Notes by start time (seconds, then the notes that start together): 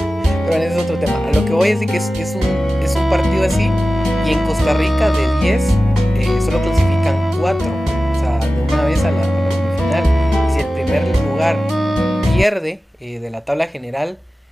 Already playing: F#2 A3 E4 G#4
0.24 F2 F3 G#3 C#4 D#4 G4, kick, closed hi-hat
0.52 C4, closed hi-hat
0.78 cross-stick, closed hi-hat
1.06 C2 A#3 C4 G4 A#4, kick, closed hi-hat
1.33 G#2 G#3, kick, closed hi-hat
1.61 cross-stick, closed hi-hat
1.88 C4 G4 A#4, closed hi-hat
2.14 kick, closed hi-hat
2.41 C#2 C#3 F#3 B3 C#4 E4, kick, cross-stick, closed hi-hat
2.69 closed hi-hat
2.95 E4, closed hi-hat
3.23 F#3 B3 E4, kick, closed hi-hat
3.50 G#1 G#2 E4, kick, cross-stick, closed hi-hat
3.78 closed hi-hat
4.04 F#3 B3 E4, closed hi-hat
4.32 kick, cross-stick, closed hi-hat
4.59 C#2 C#3 F#3 B3 D#4, kick, closed hi-hat
4.86 closed hi-hat
5.14 cross-stick, closed hi-hat
5.41 F#3 B3 C#4 E4, kick, closed hi-hat
5.68 G#1 G#2, kick, closed hi-hat
5.96 F#3 B3 E4, cross-stick, closed hi-hat
6.23 F#4, closed hi-hat
6.50 E3 A#3 E4, kick, closed hi-hat
6.77 F#2, kick, cross-stick, closed hi-hat
7.05 closed hi-hat
7.32 F#4, closed hi-hat
7.59 E3 A#3 E4, kick, closed hi-hat
7.86 C#2 C#3 E4, kick, cross-stick, closed hi-hat
8.14 closed hi-hat
8.41 E3 A#3 D#4, closed hi-hat
8.68 D#4, kick, cross-stick, closed hi-hat
8.95 F#2 E3 A#3 C#4 D#4, kick, closed hi-hat
9.23 closed hi-hat
9.51 cross-stick, closed hi-hat
9.77 E3 A#3 E4, kick, closed hi-hat
10.04 C#2 C#3, kick, closed hi-hat
10.32 A3 E4 G4, cross-stick, closed hi-hat
10.59 F2 C4, closed hi-hat
10.86 F#3 B3 D#4, kick, closed hi-hat
11.14 G#2 C#4, kick, cross-stick, closed hi-hat
11.41 closed hi-hat
11.69 D#4, closed hi-hat
11.96 F#3 B3, kick, closed hi-hat
12.23 B1 G#2 E4, kick, cross-stick, closed hi-hat